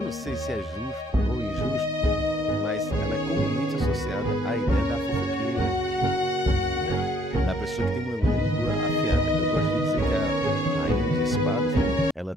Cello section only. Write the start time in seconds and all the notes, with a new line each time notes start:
Already playing: D#2
0.26 D#2
2.92 G#4
3.80 F#4
4.24 G#4
4.68 A#4
5.12 F#4
6.46 F#4
6.91 G#4
7.34 A#4
8.23 B4
8.68 G#4
9.11 B4
9.99 A#4
10.43 G#4
10.88 F#4
11.31 G#4
11.76 A#4